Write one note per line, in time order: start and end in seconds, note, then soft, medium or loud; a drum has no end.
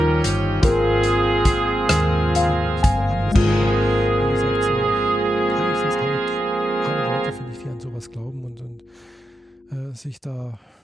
0.00 0.20 D#2 medium
0.00 0.59 D#3 medium
0.00 0.62 F3 soft
0.00 0.62 G3 medium
0.00 0.60 C#4 medium
0.00 0.63 C#4 soft
0.00 0.62 D#4 soft
0.00 0.64 D#4 soft
0.00 0.61 F4 medium
0.00 0.60 G4 medium
0.00 0.63 G4 medium
0.00 0.21 A#4 medium
0.00 0.66 C#5 medium
0.24 0.60 G1 medium
0.24 closed hi-hat medium
0.60 1.85 G#1 medium
0.60 1.85 G#2 soft
0.60 3.32 F3 medium
0.60 3.30 G#3 soft
0.60 3.32 A#3 soft
0.60 0.70 B3 soft
0.60 2.80 C4 medium
0.60 3.32 C4 soft
0.60 3.31 F4 soft
0.60 2.80 F4 medium
0.60 2.79 G#4 medium
0.60 3.32 G#4 medium
0.60 3.32 A#4 medium
0.60 kick medium
0.60 closed hi-hat medium
0.68 3.33 C4 soft
1.03 closed hi-hat soft
1.45 kick medium
1.45 closed hi-hat medium
1.89 2.80 D#2 medium
1.89 cross-stick medium
1.89 closed hi-hat medium
2.35 2.81 F5 medium
2.35 closed hi-hat soft
2.83 3.32 G1 medium
2.83 3.31 G#5 medium
2.83 kick medium
2.83 closed hi-hat medium
3.31 7.29 G#1 medium
3.31 7.29 F3 medium
3.31 7.26 G#3 medium
3.31 7.30 A#3 medium
3.31 7.28 C4 medium
3.31 7.29 C4 medium
3.31 7.29 G#4 medium
3.31 crash medium
3.36 7.30 G#1 medium
3.36 7.30 F4 medium
3.36 7.31 G#4 medium
3.36 7.33 A#4 medium
3.36 kick medium